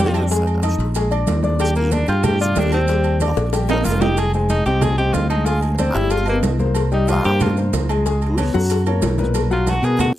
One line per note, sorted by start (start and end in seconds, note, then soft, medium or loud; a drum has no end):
0.00 0.74 F2 medium
0.00 0.25 G3 medium
0.00 0.25 G4 medium
0.00 0.28 G4 loud
0.00 0.25 G5 medium
0.14 cowbell medium
0.14 high conga soft
0.14 low agogo loud
0.14 maracas soft
0.30 0.57 G#3 medium
0.30 0.57 G#4 medium
0.30 0.58 G#5 medium
0.30 cowbell loud
0.30 high conga soft
0.30 maracas medium
0.47 high conga soft
0.47 low agogo medium
0.47 maracas soft
0.63 0.90 D#4 medium
0.63 0.89 D#5 medium
0.63 0.90 D#6 medium
0.63 cowbell medium
0.63 high conga medium
0.63 low timbale medium
0.63 low agogo loud
0.63 maracas medium
0.78 1.24 A#1 medium
0.78 cowbell medium
0.78 high conga soft
0.78 maracas soft
0.95 1.09 G#3 medium
0.95 1.09 G#4 medium
0.95 1.09 G#5 medium
0.95 cowbell loud
0.95 high conga soft
0.95 low agogo medium
0.95 maracas medium
1.11 1.38 D4 medium
1.11 1.38 D5 medium
1.11 1.38 D6 medium
1.11 high conga soft
1.11 low agogo loud
1.11 maracas soft
1.27 2.02 D#2 medium
1.27 cowbell medium
1.27 high conga medium
1.27 low timbale medium
1.27 low agogo medium
1.27 maracas medium
1.43 1.70 D4 medium
1.43 1.70 D5 medium
1.43 1.70 D6 medium
1.43 high conga medium
1.43 maracas soft
1.59 1.75 G4 medium
1.59 cowbell loud
1.59 high conga soft
1.59 low agogo loud
1.59 maracas medium
1.75 2.02 A#3 medium
1.75 1.94 A#3 medium
1.75 2.02 A#4 medium
1.75 2.02 A#5 medium
1.75 high conga soft
1.75 maracas soft
1.91 2.08 D4 medium
1.91 cowbell medium
1.91 high conga medium
1.91 low timbale medium
1.91 low agogo medium
1.91 maracas medium
2.08 2.53 G2 medium
2.08 2.26 F4 loud
2.08 2.34 G4 medium
2.08 2.35 G5 medium
2.08 2.35 G6 medium
2.08 cowbell medium
2.08 low agogo medium
2.08 maracas soft
2.24 2.40 G4 loud
2.24 cowbell loud
2.24 high conga soft
2.24 low conga medium
2.24 low agogo loud
2.24 maracas medium
2.40 2.54 D4 medium
2.40 2.60 F4 loud
2.40 2.54 D5 medium
2.40 2.54 D6 medium
2.40 high conga soft
2.40 maracas soft
2.56 3.31 D#2 medium
2.56 2.83 G3 medium
2.56 2.73 D4 medium
2.56 2.83 G4 medium
2.56 2.83 G5 medium
2.56 cowbell medium
2.56 high conga medium
2.56 low timbale medium
2.56 low agogo medium
2.56 maracas medium
2.72 3.18 C4 loud
2.72 cowbell medium
2.72 high conga soft
2.72 low agogo loud
2.72 maracas soft
2.88 3.15 G3 medium
2.88 3.15 G4 medium
2.88 3.15 G5 medium
2.88 cowbell loud
2.88 high conga soft
2.88 maracas medium
3.04 high conga soft
3.04 low agogo medium
3.04 maracas soft
3.20 3.48 D4 medium
3.20 3.48 D5 medium
3.20 3.48 D6 medium
3.20 cowbell medium
3.20 high conga medium
3.20 low timbale medium
3.20 low agogo loud
3.20 maracas medium
3.37 3.82 A#1 loud
3.37 cowbell medium
3.37 high bongo loud
3.37 high conga soft
3.37 maracas soft
3.53 3.66 G3 medium
3.53 3.67 G4 medium
3.53 3.67 G5 medium
3.53 cowbell loud
3.53 high bongo medium
3.53 high conga soft
3.53 low agogo medium
3.53 maracas medium
3.69 3.96 A#3 medium
3.69 3.87 D#4 loud
3.69 3.96 A#4 medium
3.69 3.96 A#5 medium
3.69 high bongo medium
3.69 high conga soft
3.69 high timbale medium
3.69 low agogo loud
3.69 maracas soft
3.81 high conga medium
3.81 high timbale medium
3.85 4.61 F1 loud
3.85 4.02 F4 loud
3.85 cowbell medium
3.85 low agogo medium
3.85 maracas medium
3.91 low timbale medium
4.01 4.15 D#4 medium
4.01 4.20 G4 loud
4.01 4.15 D#5 medium
4.01 4.15 D#6 medium
4.01 low bongo loud
4.01 high conga medium
4.01 low timbale loud
4.01 maracas soft
4.17 4.34 G#4 loud
4.17 cowbell loud
4.17 high conga soft
4.17 low agogo loud
4.17 maracas medium
4.33 4.61 G#3 medium
4.33 4.51 C4 soft
4.33 4.61 G#4 medium
4.33 4.61 G#5 medium
4.33 high conga soft
4.33 maracas soft
4.49 4.65 D#4 medium
4.49 cowbell medium
4.49 high conga medium
4.49 low timbale medium
4.49 low agogo medium
4.49 maracas medium
4.66 5.11 C2 medium
4.66 4.93 C4 medium
4.66 4.84 G4 loud
4.66 4.93 C5 medium
4.66 4.93 D#5 medium
4.66 cowbell medium
4.66 low agogo medium
4.66 maracas soft
4.81 4.97 G#4 loud
4.81 cowbell loud
4.81 high conga soft
4.81 low conga medium
4.81 low agogo loud
4.81 maracas medium
4.97 5.25 C4 medium
4.97 5.15 G4 loud
4.97 5.25 C5 medium
4.97 5.25 D#5 medium
4.97 high conga soft
4.97 maracas soft
5.13 5.90 D2 medium
5.13 5.29 F4 medium
5.13 cowbell medium
5.13 high conga medium
5.13 low timbale medium
5.13 low agogo medium
5.13 maracas medium
5.29 5.44 G#3 medium
5.29 5.47 D#4 medium
5.29 5.44 G#4 medium
5.29 5.45 G#5 medium
5.29 cowbell medium
5.29 high conga soft
5.29 low agogo loud
5.29 maracas soft
5.45 5.73 G#3 medium
5.45 5.61 F4 medium
5.45 5.73 G#4 medium
5.45 5.74 G#5 medium
5.45 cowbell loud
5.45 high conga soft
5.45 maracas medium
5.61 5.77 G#3 soft
5.61 high conga soft
5.61 low agogo medium
5.61 maracas soft
5.78 5.94 C4 medium
5.78 5.92 C4 medium
5.78 5.92 C5 medium
5.78 5.93 D5 medium
5.78 cowbell medium
5.78 high conga medium
5.78 low timbale medium
5.78 low agogo loud
5.78 maracas medium
5.94 6.40 G1 medium
5.94 6.21 G3 medium
5.94 6.13 E4 loud
5.94 6.21 G4 medium
5.94 6.22 G5 medium
5.94 cowbell medium
5.94 high conga soft
5.94 maracas soft
6.10 6.27 F4 loud
6.10 cowbell loud
6.10 high conga soft
6.10 low agogo medium
6.10 maracas medium
6.26 6.38 A#3 medium
6.26 6.53 B3 medium
6.26 6.54 B4 medium
6.26 6.54 D#5 medium
6.26 high conga soft
6.26 low agogo loud
6.26 maracas soft
6.43 7.19 C2 medium
6.43 cowbell medium
6.43 high conga medium
6.43 low timbale medium
6.43 low agogo medium
6.43 maracas medium
6.59 6.86 A#3 medium
6.59 6.86 A#4 medium
6.59 6.86 C5 medium
6.59 high conga medium
6.59 maracas soft
6.75 cowbell loud
6.75 high conga soft
6.75 low agogo loud
6.75 maracas medium
6.92 7.18 G3 medium
6.92 7.10 D#4 medium
6.92 7.18 G4 medium
6.92 7.19 G5 medium
6.92 high conga soft
6.92 maracas soft
7.08 7.25 F4 loud
7.08 cowbell medium
7.08 high conga medium
7.08 low timbale medium
7.08 low agogo medium
7.08 maracas medium
7.24 7.70 G2 medium
7.24 7.51 A#3 medium
7.24 7.44 G4 loud
7.24 7.51 A#4 medium
7.24 7.51 C5 medium
7.24 cowbell medium
7.24 low agogo medium
7.24 maracas soft
7.40 7.58 F4 loud
7.40 cowbell loud
7.40 high conga soft
7.40 low conga medium
7.40 low agogo loud
7.40 maracas medium
7.57 7.84 A#3 medium
7.57 7.84 A#4 medium
7.57 7.84 C5 medium
7.57 high conga soft
7.57 maracas soft
7.73 8.48 C#2 medium
7.73 cowbell medium
7.73 high conga medium
7.73 low timbale medium
7.73 low agogo medium
7.73 maracas medium
7.89 8.03 G#3 medium
7.89 8.03 G#4 medium
7.89 8.03 G#5 medium
7.89 cowbell medium
7.89 high conga soft
7.89 low agogo loud
7.89 maracas soft
8.06 8.32 G#3 medium
8.06 8.32 G#4 medium
8.06 8.33 G#5 medium
8.06 cowbell loud
8.06 high conga soft
8.06 maracas medium
8.22 high conga soft
8.22 low agogo medium
8.22 maracas soft
8.38 8.51 B3 medium
8.38 8.52 B4 medium
8.38 8.52 C#5 medium
8.38 cowbell medium
8.38 high conga medium
8.38 low timbale medium
8.38 low agogo loud
8.38 maracas medium
8.54 9.00 F#2 medium
8.54 8.80 F#3 medium
8.54 8.80 F#4 medium
8.54 8.81 F#5 medium
8.54 cowbell medium
8.54 high bongo medium
8.54 high conga soft
8.54 maracas soft
8.70 cowbell loud
8.70 high conga soft
8.70 low agogo medium
8.70 maracas medium
8.86 9.13 A#3 medium
8.86 9.13 A#4 medium
8.86 9.13 C#5 medium
8.86 low bongo medium
8.86 high conga soft
8.86 low agogo loud
8.86 maracas soft
9.02 9.78 B1 medium
9.02 cowbell medium
9.02 low bongo medium
9.02 high conga medium
9.02 low timbale medium
9.02 low agogo medium
9.02 maracas medium
9.18 9.45 A#2 medium
9.18 9.45 A#4 medium
9.18 9.46 B4 medium
9.18 low bongo medium
9.18 high conga medium
9.18 maracas soft
9.34 cowbell loud
9.34 high conga soft
9.34 low agogo loud
9.34 maracas medium
9.50 9.77 F#3 medium
9.50 9.71 F4 medium
9.50 9.78 F#4 medium
9.50 9.78 F#5 medium
9.50 high conga soft
9.50 maracas soft
9.67 9.86 F#4 loud
9.67 cowbell medium
9.67 high conga medium
9.67 low timbale medium
9.67 low agogo loud
9.67 maracas medium
9.82 10.13 B2 medium
9.82 10.10 B3 medium
9.82 10.00 G#4 loud
9.82 10.10 A#4 medium
9.82 10.11 B4 medium
9.82 cowbell medium
9.82 low agogo medium
9.82 maracas soft
9.99 10.10 F#4 medium
9.99 cowbell loud
9.99 high conga soft
9.99 low conga medium
9.99 low agogo loud
9.99 maracas medium